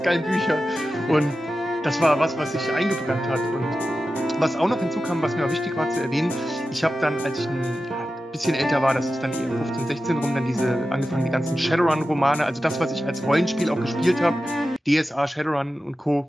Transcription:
Already playing: kora C3 A#3 D4 A#4 C5
0.00 cello C5
0.05 cello A#4
0.23 cello A4
0.32 shaker
0.40 kora C3
0.76 kora D4, cello G4, shaker
0.94 kora A#2, cello F4
1.12 cello D4, kora C5
1.21 shaker
1.30 cello E4, shaker
1.48 kora A#3, cello F4
1.66 kora A#4
1.84 cello D4
2.01 kora C3, cello E4, shaker
2.28 kora F5
2.37 cello G4, kora E5
2.46 kora D5, shaker
2.55 kora C3 E5, cello G4
2.64 kora F5, shaker
2.72 kora E5
2.82 kora D5
2.91 kora C5, shaker
2.99 kora D5
3.08 kora A#2 C5, cello F4
3.17 kora A#4
3.27 kora A4
3.35 kora A#4, shaker
3.44 kora A4, shaker
3.53 kora G4
3.62 kora A#3 F4, cello D4
3.71 kora E4
3.80 kora G4, shaker
3.88 kora F4
3.98 kora E4
4.07 kora D4
4.15 kora C3, cello E4, shaker
4.69 kora C3, cello E4
4.79 shaker
5.04 kora D4, shaker
5.23 kora A#2, cello F4
5.41 kora C5
5.49 shaker
5.58 shaker
5.76 kora A#3, cello F4
5.94 kora A#4, shaker
6.13 cello D4
6.30 kora C3, cello E4, shaker
6.48 cello D4
6.57 shaker
6.66 cello C4, shaker
6.74 shaker
6.84 kora C3, cello G4
7.19 kora D4, shaker
7.37 kora A#2, cello F4, shaker
7.55 kora C5
7.63 shaker
7.73 shaker
7.90 kora A#3
8.09 kora A#4
8.35 shaker
8.44 kora C3, shaker
8.61 cello D4
8.89 cello D4, shaker
8.97 kora C3, cello C4
9.07 shaker
9.33 kora E4, shaker
9.50 kora A#2, cello A#3
9.68 kora A#4
9.78 shaker
9.87 shaker
10.02 cello A#3, kora A#3
10.22 kora A#4, shaker
10.56 kora C3, cello G3, shaker
11.02 shaker
11.09 kora C3, cello E3
11.20 shaker
11.46 kora E4, shaker
11.64 kora A#2, cello F3
11.82 kora A#4
11.90 shaker
12.00 shaker
12.17 kora A#3
12.34 kora A#4, shaker
12.70 kora C3, shaker
12.89 cello G3
13.14 shaker
13.23 kora C3, cello A3
13.33 shaker
13.59 kora E4, shaker
13.76 kora A#2, cello A#3
13.94 cello C4, kora A#4
14.03 shaker
14.12 cello D4, shaker
14.29 cello A#3, kora A#3
14.46 cello D4, kora A#4, shaker
14.64 cello C4

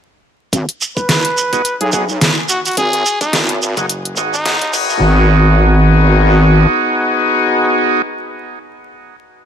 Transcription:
0.53 wobble bass G#1, kick, closed hi-hat, shekere
0.69 closed hi-hat
0.81 shekere
0.96 trumpet B4, kick, shekere
1.09 snare, closed hi-hat, shekere
1.25 closed hi-hat
1.38 shekere
1.53 tonewheel organ B3 D#4 F#4 G#4, kick, closed hi-hat, shekere
1.65 closed hi-hat, shekere
1.81 wobble bass B1, trumpet G#4, closed hi-hat
1.92 tonewheel organ B3 D#4 F#4 G#4, trumpet G#4, kick, shekere
2.09 shekere
2.21 snare, closed hi-hat, shekere
2.49 trumpet F#4, closed hi-hat, shekere
2.65 trumpet F#4, closed hi-hat, shekere
2.67 closed hi-hat
2.71 closed hi-hat
2.73 closed hi-hat
2.75 closed hi-hat
2.77 wobble bass G#1, trumpet G#4, kick, closed hi-hat, shekere
2.93 closed hi-hat
3.06 shekere
3.21 trumpet D#4, kick, closed hi-hat, shekere
3.33 wobble bass G#1, snare, closed hi-hat, shekere
3.49 closed hi-hat
3.63 shekere
3.77 slap bass F#1, tonewheel organ B3 D#4 F#4 G#4, kick, closed hi-hat, shekere
3.89 closed hi-hat, shekere
4.05 closed hi-hat
4.17 slap bass G#1, tonewheel organ B3 D#4 F#4 G#4, kick, shekere
4.33 trumpet D#4, shekere
4.46 tonewheel organ B3 D#4 F#4 G#4, snare, closed hi-hat, shekere
4.61 wobble bass D#2, kick, closed hi-hat
4.73 wobble bass G#1, tonewheel organ B3 D#4 F#4 G#4, kick, crash, shekere
4.90 shekere

